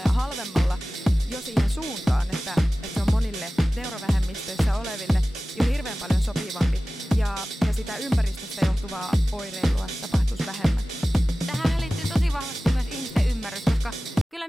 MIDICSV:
0, 0, Header, 1, 2, 480
1, 0, Start_track
1, 0, Tempo, 504202
1, 54, Time_signature, 4, 2, 24, 8
1, 13531, End_track
2, 0, Start_track
2, 0, Title_t, "Drums"
2, 53, Note_on_c, 9, 36, 124
2, 54, Note_on_c, 9, 42, 73
2, 65, Note_on_c, 9, 54, 50
2, 148, Note_off_c, 9, 36, 0
2, 150, Note_off_c, 9, 42, 0
2, 160, Note_off_c, 9, 54, 0
2, 181, Note_on_c, 9, 42, 59
2, 184, Note_on_c, 9, 54, 30
2, 276, Note_off_c, 9, 42, 0
2, 280, Note_off_c, 9, 54, 0
2, 299, Note_on_c, 9, 46, 110
2, 394, Note_off_c, 9, 46, 0
2, 425, Note_on_c, 9, 42, 60
2, 429, Note_on_c, 9, 54, 64
2, 520, Note_off_c, 9, 42, 0
2, 524, Note_off_c, 9, 54, 0
2, 533, Note_on_c, 9, 36, 127
2, 536, Note_on_c, 9, 38, 125
2, 536, Note_on_c, 9, 42, 71
2, 536, Note_on_c, 9, 54, 50
2, 628, Note_off_c, 9, 36, 0
2, 631, Note_off_c, 9, 42, 0
2, 632, Note_off_c, 9, 38, 0
2, 632, Note_off_c, 9, 54, 0
2, 666, Note_on_c, 9, 42, 55
2, 673, Note_on_c, 9, 54, 34
2, 762, Note_off_c, 9, 42, 0
2, 768, Note_off_c, 9, 54, 0
2, 771, Note_on_c, 9, 46, 100
2, 866, Note_off_c, 9, 46, 0
2, 893, Note_on_c, 9, 42, 57
2, 906, Note_on_c, 9, 54, 58
2, 988, Note_off_c, 9, 42, 0
2, 1001, Note_off_c, 9, 54, 0
2, 1013, Note_on_c, 9, 36, 127
2, 1013, Note_on_c, 9, 42, 79
2, 1025, Note_on_c, 9, 54, 54
2, 1108, Note_off_c, 9, 36, 0
2, 1108, Note_off_c, 9, 42, 0
2, 1120, Note_off_c, 9, 54, 0
2, 1142, Note_on_c, 9, 42, 58
2, 1146, Note_on_c, 9, 54, 32
2, 1237, Note_off_c, 9, 42, 0
2, 1242, Note_off_c, 9, 54, 0
2, 1253, Note_on_c, 9, 46, 113
2, 1348, Note_off_c, 9, 46, 0
2, 1382, Note_on_c, 9, 42, 53
2, 1384, Note_on_c, 9, 54, 68
2, 1477, Note_off_c, 9, 42, 0
2, 1480, Note_off_c, 9, 54, 0
2, 1493, Note_on_c, 9, 36, 127
2, 1493, Note_on_c, 9, 42, 72
2, 1495, Note_on_c, 9, 54, 50
2, 1501, Note_on_c, 9, 38, 123
2, 1588, Note_off_c, 9, 36, 0
2, 1589, Note_off_c, 9, 42, 0
2, 1591, Note_off_c, 9, 54, 0
2, 1597, Note_off_c, 9, 38, 0
2, 1621, Note_on_c, 9, 42, 57
2, 1630, Note_on_c, 9, 54, 33
2, 1716, Note_off_c, 9, 42, 0
2, 1726, Note_off_c, 9, 54, 0
2, 1733, Note_on_c, 9, 46, 105
2, 1829, Note_off_c, 9, 46, 0
2, 1866, Note_on_c, 9, 54, 59
2, 1870, Note_on_c, 9, 42, 54
2, 1961, Note_off_c, 9, 54, 0
2, 1965, Note_off_c, 9, 42, 0
2, 1973, Note_on_c, 9, 36, 120
2, 1973, Note_on_c, 9, 42, 76
2, 1982, Note_on_c, 9, 54, 54
2, 2068, Note_off_c, 9, 36, 0
2, 2069, Note_off_c, 9, 42, 0
2, 2077, Note_off_c, 9, 54, 0
2, 2095, Note_on_c, 9, 42, 49
2, 2116, Note_on_c, 9, 54, 32
2, 2190, Note_off_c, 9, 42, 0
2, 2211, Note_off_c, 9, 54, 0
2, 2212, Note_on_c, 9, 46, 122
2, 2217, Note_on_c, 9, 38, 63
2, 2307, Note_off_c, 9, 46, 0
2, 2313, Note_off_c, 9, 38, 0
2, 2343, Note_on_c, 9, 42, 54
2, 2352, Note_on_c, 9, 54, 63
2, 2438, Note_off_c, 9, 42, 0
2, 2447, Note_off_c, 9, 54, 0
2, 2448, Note_on_c, 9, 38, 111
2, 2453, Note_on_c, 9, 36, 126
2, 2454, Note_on_c, 9, 42, 75
2, 2457, Note_on_c, 9, 54, 55
2, 2543, Note_off_c, 9, 38, 0
2, 2548, Note_off_c, 9, 36, 0
2, 2550, Note_off_c, 9, 42, 0
2, 2552, Note_off_c, 9, 54, 0
2, 2588, Note_on_c, 9, 42, 52
2, 2590, Note_on_c, 9, 54, 34
2, 2683, Note_off_c, 9, 42, 0
2, 2685, Note_off_c, 9, 54, 0
2, 2699, Note_on_c, 9, 46, 106
2, 2794, Note_off_c, 9, 46, 0
2, 2818, Note_on_c, 9, 42, 54
2, 2822, Note_on_c, 9, 36, 65
2, 2829, Note_on_c, 9, 54, 57
2, 2913, Note_off_c, 9, 42, 0
2, 2917, Note_off_c, 9, 36, 0
2, 2924, Note_off_c, 9, 54, 0
2, 2933, Note_on_c, 9, 36, 121
2, 2936, Note_on_c, 9, 42, 81
2, 2945, Note_on_c, 9, 54, 53
2, 3028, Note_off_c, 9, 36, 0
2, 3031, Note_off_c, 9, 42, 0
2, 3040, Note_off_c, 9, 54, 0
2, 3057, Note_on_c, 9, 42, 52
2, 3072, Note_on_c, 9, 54, 34
2, 3152, Note_off_c, 9, 42, 0
2, 3167, Note_off_c, 9, 54, 0
2, 3177, Note_on_c, 9, 46, 120
2, 3272, Note_off_c, 9, 46, 0
2, 3298, Note_on_c, 9, 42, 54
2, 3306, Note_on_c, 9, 54, 61
2, 3393, Note_off_c, 9, 42, 0
2, 3401, Note_off_c, 9, 54, 0
2, 3413, Note_on_c, 9, 36, 122
2, 3413, Note_on_c, 9, 38, 119
2, 3414, Note_on_c, 9, 42, 78
2, 3423, Note_on_c, 9, 54, 59
2, 3508, Note_off_c, 9, 36, 0
2, 3508, Note_off_c, 9, 38, 0
2, 3509, Note_off_c, 9, 42, 0
2, 3518, Note_off_c, 9, 54, 0
2, 3542, Note_on_c, 9, 42, 55
2, 3545, Note_on_c, 9, 54, 33
2, 3638, Note_off_c, 9, 42, 0
2, 3640, Note_off_c, 9, 54, 0
2, 3654, Note_on_c, 9, 46, 105
2, 3750, Note_off_c, 9, 46, 0
2, 3784, Note_on_c, 9, 42, 51
2, 3787, Note_on_c, 9, 54, 55
2, 3880, Note_off_c, 9, 42, 0
2, 3882, Note_off_c, 9, 54, 0
2, 3892, Note_on_c, 9, 36, 117
2, 3897, Note_on_c, 9, 42, 78
2, 3906, Note_on_c, 9, 54, 59
2, 3988, Note_off_c, 9, 36, 0
2, 3992, Note_off_c, 9, 42, 0
2, 4001, Note_off_c, 9, 54, 0
2, 4023, Note_on_c, 9, 42, 57
2, 4024, Note_on_c, 9, 54, 36
2, 4118, Note_off_c, 9, 42, 0
2, 4119, Note_off_c, 9, 54, 0
2, 4136, Note_on_c, 9, 46, 103
2, 4231, Note_off_c, 9, 46, 0
2, 4264, Note_on_c, 9, 42, 55
2, 4265, Note_on_c, 9, 54, 71
2, 4359, Note_off_c, 9, 42, 0
2, 4360, Note_off_c, 9, 54, 0
2, 4371, Note_on_c, 9, 38, 115
2, 4372, Note_on_c, 9, 36, 125
2, 4375, Note_on_c, 9, 42, 71
2, 4379, Note_on_c, 9, 54, 54
2, 4466, Note_off_c, 9, 38, 0
2, 4467, Note_off_c, 9, 36, 0
2, 4470, Note_off_c, 9, 42, 0
2, 4475, Note_off_c, 9, 54, 0
2, 4504, Note_on_c, 9, 54, 32
2, 4516, Note_on_c, 9, 42, 50
2, 4600, Note_off_c, 9, 54, 0
2, 4611, Note_off_c, 9, 42, 0
2, 4611, Note_on_c, 9, 46, 109
2, 4706, Note_off_c, 9, 46, 0
2, 4742, Note_on_c, 9, 42, 53
2, 4746, Note_on_c, 9, 54, 65
2, 4837, Note_off_c, 9, 42, 0
2, 4841, Note_off_c, 9, 54, 0
2, 4852, Note_on_c, 9, 36, 120
2, 4853, Note_on_c, 9, 42, 71
2, 4863, Note_on_c, 9, 54, 56
2, 4947, Note_off_c, 9, 36, 0
2, 4948, Note_off_c, 9, 42, 0
2, 4958, Note_off_c, 9, 54, 0
2, 4979, Note_on_c, 9, 42, 56
2, 4986, Note_on_c, 9, 54, 34
2, 5075, Note_off_c, 9, 42, 0
2, 5081, Note_off_c, 9, 54, 0
2, 5091, Note_on_c, 9, 46, 107
2, 5186, Note_off_c, 9, 46, 0
2, 5223, Note_on_c, 9, 42, 55
2, 5227, Note_on_c, 9, 54, 58
2, 5318, Note_off_c, 9, 42, 0
2, 5322, Note_off_c, 9, 54, 0
2, 5332, Note_on_c, 9, 36, 117
2, 5336, Note_on_c, 9, 38, 124
2, 5338, Note_on_c, 9, 54, 54
2, 5341, Note_on_c, 9, 42, 73
2, 5427, Note_off_c, 9, 36, 0
2, 5431, Note_off_c, 9, 38, 0
2, 5434, Note_off_c, 9, 54, 0
2, 5436, Note_off_c, 9, 42, 0
2, 5463, Note_on_c, 9, 54, 35
2, 5468, Note_on_c, 9, 42, 57
2, 5558, Note_off_c, 9, 54, 0
2, 5563, Note_off_c, 9, 42, 0
2, 5573, Note_on_c, 9, 46, 109
2, 5668, Note_off_c, 9, 46, 0
2, 5705, Note_on_c, 9, 42, 53
2, 5708, Note_on_c, 9, 54, 64
2, 5800, Note_off_c, 9, 42, 0
2, 5803, Note_off_c, 9, 54, 0
2, 5806, Note_on_c, 9, 42, 82
2, 5812, Note_on_c, 9, 36, 114
2, 5818, Note_on_c, 9, 54, 62
2, 5901, Note_off_c, 9, 42, 0
2, 5907, Note_off_c, 9, 36, 0
2, 5913, Note_off_c, 9, 54, 0
2, 5944, Note_on_c, 9, 42, 50
2, 5948, Note_on_c, 9, 54, 37
2, 6039, Note_off_c, 9, 42, 0
2, 6043, Note_off_c, 9, 54, 0
2, 6052, Note_on_c, 9, 38, 64
2, 6052, Note_on_c, 9, 46, 116
2, 6147, Note_off_c, 9, 38, 0
2, 6147, Note_off_c, 9, 46, 0
2, 6184, Note_on_c, 9, 42, 52
2, 6186, Note_on_c, 9, 54, 76
2, 6279, Note_off_c, 9, 42, 0
2, 6281, Note_off_c, 9, 54, 0
2, 6291, Note_on_c, 9, 36, 122
2, 6291, Note_on_c, 9, 38, 109
2, 6291, Note_on_c, 9, 42, 83
2, 6386, Note_off_c, 9, 38, 0
2, 6387, Note_off_c, 9, 36, 0
2, 6387, Note_off_c, 9, 42, 0
2, 6425, Note_on_c, 9, 54, 36
2, 6431, Note_on_c, 9, 42, 57
2, 6520, Note_off_c, 9, 54, 0
2, 6526, Note_off_c, 9, 42, 0
2, 6539, Note_on_c, 9, 46, 92
2, 6634, Note_off_c, 9, 46, 0
2, 6661, Note_on_c, 9, 42, 55
2, 6663, Note_on_c, 9, 54, 72
2, 6756, Note_off_c, 9, 42, 0
2, 6758, Note_off_c, 9, 54, 0
2, 6767, Note_on_c, 9, 42, 79
2, 6772, Note_on_c, 9, 36, 114
2, 6772, Note_on_c, 9, 54, 59
2, 6862, Note_off_c, 9, 42, 0
2, 6867, Note_off_c, 9, 36, 0
2, 6868, Note_off_c, 9, 54, 0
2, 6902, Note_on_c, 9, 54, 36
2, 6904, Note_on_c, 9, 42, 58
2, 6998, Note_off_c, 9, 54, 0
2, 6999, Note_off_c, 9, 42, 0
2, 7011, Note_on_c, 9, 46, 118
2, 7106, Note_off_c, 9, 46, 0
2, 7143, Note_on_c, 9, 42, 54
2, 7146, Note_on_c, 9, 54, 73
2, 7238, Note_off_c, 9, 42, 0
2, 7241, Note_off_c, 9, 54, 0
2, 7249, Note_on_c, 9, 42, 79
2, 7252, Note_on_c, 9, 36, 111
2, 7258, Note_on_c, 9, 38, 115
2, 7344, Note_off_c, 9, 42, 0
2, 7347, Note_off_c, 9, 36, 0
2, 7353, Note_off_c, 9, 38, 0
2, 7390, Note_on_c, 9, 54, 34
2, 7391, Note_on_c, 9, 42, 60
2, 7485, Note_off_c, 9, 54, 0
2, 7486, Note_off_c, 9, 42, 0
2, 7488, Note_on_c, 9, 46, 103
2, 7584, Note_off_c, 9, 46, 0
2, 7622, Note_on_c, 9, 42, 53
2, 7632, Note_on_c, 9, 54, 76
2, 7717, Note_off_c, 9, 42, 0
2, 7727, Note_off_c, 9, 54, 0
2, 7732, Note_on_c, 9, 36, 115
2, 7732, Note_on_c, 9, 42, 75
2, 7740, Note_on_c, 9, 54, 60
2, 7827, Note_off_c, 9, 36, 0
2, 7827, Note_off_c, 9, 42, 0
2, 7835, Note_off_c, 9, 54, 0
2, 7864, Note_on_c, 9, 42, 59
2, 7872, Note_on_c, 9, 54, 33
2, 7959, Note_off_c, 9, 42, 0
2, 7967, Note_off_c, 9, 54, 0
2, 7970, Note_on_c, 9, 46, 100
2, 8065, Note_off_c, 9, 46, 0
2, 8103, Note_on_c, 9, 42, 58
2, 8104, Note_on_c, 9, 54, 73
2, 8198, Note_off_c, 9, 42, 0
2, 8199, Note_off_c, 9, 54, 0
2, 8207, Note_on_c, 9, 38, 110
2, 8212, Note_on_c, 9, 36, 121
2, 8219, Note_on_c, 9, 54, 62
2, 8220, Note_on_c, 9, 42, 80
2, 8302, Note_off_c, 9, 38, 0
2, 8307, Note_off_c, 9, 36, 0
2, 8315, Note_off_c, 9, 42, 0
2, 8315, Note_off_c, 9, 54, 0
2, 8348, Note_on_c, 9, 42, 53
2, 8349, Note_on_c, 9, 54, 33
2, 8443, Note_off_c, 9, 42, 0
2, 8444, Note_off_c, 9, 54, 0
2, 8457, Note_on_c, 9, 46, 92
2, 8552, Note_off_c, 9, 46, 0
2, 8578, Note_on_c, 9, 42, 55
2, 8593, Note_on_c, 9, 54, 68
2, 8673, Note_off_c, 9, 42, 0
2, 8688, Note_off_c, 9, 54, 0
2, 8692, Note_on_c, 9, 36, 116
2, 8699, Note_on_c, 9, 42, 79
2, 8699, Note_on_c, 9, 54, 61
2, 8787, Note_off_c, 9, 36, 0
2, 8794, Note_off_c, 9, 42, 0
2, 8794, Note_off_c, 9, 54, 0
2, 8829, Note_on_c, 9, 42, 61
2, 8830, Note_on_c, 9, 54, 35
2, 8924, Note_off_c, 9, 42, 0
2, 8926, Note_off_c, 9, 54, 0
2, 8939, Note_on_c, 9, 46, 99
2, 9034, Note_off_c, 9, 46, 0
2, 9073, Note_on_c, 9, 42, 50
2, 9078, Note_on_c, 9, 54, 71
2, 9168, Note_off_c, 9, 42, 0
2, 9172, Note_on_c, 9, 36, 115
2, 9173, Note_off_c, 9, 54, 0
2, 9176, Note_on_c, 9, 38, 119
2, 9176, Note_on_c, 9, 42, 84
2, 9179, Note_on_c, 9, 54, 56
2, 9268, Note_off_c, 9, 36, 0
2, 9272, Note_off_c, 9, 38, 0
2, 9272, Note_off_c, 9, 42, 0
2, 9274, Note_off_c, 9, 54, 0
2, 9304, Note_on_c, 9, 42, 62
2, 9307, Note_on_c, 9, 54, 36
2, 9399, Note_off_c, 9, 42, 0
2, 9402, Note_off_c, 9, 54, 0
2, 9408, Note_on_c, 9, 46, 103
2, 9503, Note_off_c, 9, 46, 0
2, 9547, Note_on_c, 9, 54, 65
2, 9552, Note_on_c, 9, 42, 53
2, 9642, Note_off_c, 9, 54, 0
2, 9647, Note_off_c, 9, 42, 0
2, 9653, Note_on_c, 9, 36, 116
2, 9655, Note_on_c, 9, 42, 84
2, 9660, Note_on_c, 9, 54, 61
2, 9748, Note_off_c, 9, 36, 0
2, 9750, Note_off_c, 9, 42, 0
2, 9755, Note_off_c, 9, 54, 0
2, 9782, Note_on_c, 9, 42, 59
2, 9786, Note_on_c, 9, 54, 35
2, 9877, Note_off_c, 9, 42, 0
2, 9881, Note_off_c, 9, 54, 0
2, 9895, Note_on_c, 9, 46, 101
2, 9898, Note_on_c, 9, 38, 66
2, 9990, Note_off_c, 9, 46, 0
2, 9993, Note_off_c, 9, 38, 0
2, 10030, Note_on_c, 9, 42, 57
2, 10032, Note_on_c, 9, 54, 63
2, 10125, Note_off_c, 9, 42, 0
2, 10127, Note_off_c, 9, 54, 0
2, 10133, Note_on_c, 9, 36, 124
2, 10135, Note_on_c, 9, 38, 115
2, 10139, Note_on_c, 9, 54, 59
2, 10141, Note_on_c, 9, 42, 81
2, 10228, Note_off_c, 9, 36, 0
2, 10230, Note_off_c, 9, 38, 0
2, 10234, Note_off_c, 9, 54, 0
2, 10236, Note_off_c, 9, 42, 0
2, 10264, Note_on_c, 9, 42, 56
2, 10274, Note_on_c, 9, 54, 37
2, 10359, Note_off_c, 9, 42, 0
2, 10369, Note_off_c, 9, 54, 0
2, 10372, Note_on_c, 9, 46, 102
2, 10467, Note_off_c, 9, 46, 0
2, 10502, Note_on_c, 9, 36, 60
2, 10503, Note_on_c, 9, 42, 56
2, 10509, Note_on_c, 9, 54, 65
2, 10597, Note_off_c, 9, 36, 0
2, 10599, Note_off_c, 9, 42, 0
2, 10604, Note_off_c, 9, 54, 0
2, 10612, Note_on_c, 9, 42, 89
2, 10613, Note_on_c, 9, 36, 116
2, 10615, Note_on_c, 9, 48, 63
2, 10622, Note_on_c, 9, 54, 59
2, 10708, Note_off_c, 9, 36, 0
2, 10708, Note_off_c, 9, 42, 0
2, 10710, Note_off_c, 9, 48, 0
2, 10717, Note_off_c, 9, 54, 0
2, 10744, Note_on_c, 9, 42, 65
2, 10745, Note_on_c, 9, 48, 56
2, 10754, Note_on_c, 9, 54, 36
2, 10839, Note_off_c, 9, 42, 0
2, 10841, Note_off_c, 9, 48, 0
2, 10849, Note_off_c, 9, 54, 0
2, 10857, Note_on_c, 9, 46, 104
2, 10863, Note_on_c, 9, 48, 70
2, 10952, Note_off_c, 9, 46, 0
2, 10958, Note_off_c, 9, 48, 0
2, 10984, Note_on_c, 9, 47, 68
2, 10986, Note_on_c, 9, 42, 60
2, 10987, Note_on_c, 9, 54, 65
2, 11079, Note_off_c, 9, 47, 0
2, 11082, Note_off_c, 9, 42, 0
2, 11082, Note_off_c, 9, 54, 0
2, 11087, Note_on_c, 9, 38, 123
2, 11093, Note_on_c, 9, 36, 114
2, 11096, Note_on_c, 9, 47, 88
2, 11100, Note_on_c, 9, 42, 82
2, 11102, Note_on_c, 9, 54, 56
2, 11182, Note_off_c, 9, 38, 0
2, 11188, Note_off_c, 9, 36, 0
2, 11191, Note_off_c, 9, 47, 0
2, 11195, Note_off_c, 9, 42, 0
2, 11197, Note_off_c, 9, 54, 0
2, 11222, Note_on_c, 9, 47, 73
2, 11226, Note_on_c, 9, 42, 59
2, 11230, Note_on_c, 9, 54, 33
2, 11317, Note_off_c, 9, 47, 0
2, 11321, Note_off_c, 9, 42, 0
2, 11325, Note_off_c, 9, 54, 0
2, 11336, Note_on_c, 9, 46, 102
2, 11339, Note_on_c, 9, 45, 90
2, 11431, Note_off_c, 9, 46, 0
2, 11434, Note_off_c, 9, 45, 0
2, 11463, Note_on_c, 9, 45, 90
2, 11466, Note_on_c, 9, 42, 62
2, 11476, Note_on_c, 9, 54, 75
2, 11558, Note_off_c, 9, 45, 0
2, 11562, Note_off_c, 9, 42, 0
2, 11571, Note_off_c, 9, 54, 0
2, 11572, Note_on_c, 9, 42, 78
2, 11573, Note_on_c, 9, 36, 124
2, 11667, Note_off_c, 9, 42, 0
2, 11668, Note_off_c, 9, 36, 0
2, 11706, Note_on_c, 9, 42, 57
2, 11709, Note_on_c, 9, 54, 36
2, 11801, Note_off_c, 9, 42, 0
2, 11805, Note_off_c, 9, 54, 0
2, 11810, Note_on_c, 9, 46, 112
2, 11905, Note_off_c, 9, 46, 0
2, 11947, Note_on_c, 9, 54, 65
2, 11948, Note_on_c, 9, 42, 65
2, 12042, Note_off_c, 9, 54, 0
2, 12043, Note_off_c, 9, 42, 0
2, 12052, Note_on_c, 9, 36, 125
2, 12055, Note_on_c, 9, 38, 122
2, 12056, Note_on_c, 9, 54, 56
2, 12062, Note_on_c, 9, 42, 72
2, 12148, Note_off_c, 9, 36, 0
2, 12150, Note_off_c, 9, 38, 0
2, 12151, Note_off_c, 9, 54, 0
2, 12157, Note_off_c, 9, 42, 0
2, 12178, Note_on_c, 9, 42, 55
2, 12199, Note_on_c, 9, 54, 32
2, 12273, Note_off_c, 9, 42, 0
2, 12292, Note_on_c, 9, 46, 116
2, 12294, Note_off_c, 9, 54, 0
2, 12387, Note_off_c, 9, 46, 0
2, 12421, Note_on_c, 9, 42, 60
2, 12428, Note_on_c, 9, 54, 63
2, 12516, Note_off_c, 9, 42, 0
2, 12523, Note_off_c, 9, 54, 0
2, 12533, Note_on_c, 9, 36, 120
2, 12538, Note_on_c, 9, 42, 82
2, 12545, Note_on_c, 9, 54, 55
2, 12628, Note_off_c, 9, 36, 0
2, 12634, Note_off_c, 9, 42, 0
2, 12640, Note_off_c, 9, 54, 0
2, 12655, Note_on_c, 9, 42, 57
2, 12667, Note_on_c, 9, 54, 34
2, 12750, Note_off_c, 9, 42, 0
2, 12762, Note_off_c, 9, 54, 0
2, 12782, Note_on_c, 9, 46, 99
2, 12877, Note_off_c, 9, 46, 0
2, 12904, Note_on_c, 9, 42, 53
2, 12905, Note_on_c, 9, 54, 68
2, 12999, Note_off_c, 9, 42, 0
2, 13000, Note_off_c, 9, 54, 0
2, 13010, Note_on_c, 9, 42, 85
2, 13013, Note_on_c, 9, 36, 117
2, 13015, Note_on_c, 9, 38, 127
2, 13017, Note_on_c, 9, 54, 59
2, 13105, Note_off_c, 9, 42, 0
2, 13108, Note_off_c, 9, 36, 0
2, 13110, Note_off_c, 9, 38, 0
2, 13112, Note_off_c, 9, 54, 0
2, 13141, Note_on_c, 9, 42, 64
2, 13147, Note_on_c, 9, 54, 37
2, 13236, Note_off_c, 9, 42, 0
2, 13243, Note_off_c, 9, 54, 0
2, 13254, Note_on_c, 9, 46, 110
2, 13349, Note_off_c, 9, 46, 0
2, 13379, Note_on_c, 9, 54, 65
2, 13386, Note_on_c, 9, 42, 58
2, 13474, Note_off_c, 9, 54, 0
2, 13481, Note_off_c, 9, 42, 0
2, 13491, Note_on_c, 9, 42, 86
2, 13493, Note_on_c, 9, 36, 119
2, 13501, Note_on_c, 9, 54, 54
2, 13531, Note_off_c, 9, 36, 0
2, 13531, Note_off_c, 9, 42, 0
2, 13531, Note_off_c, 9, 54, 0
2, 13531, End_track
0, 0, End_of_file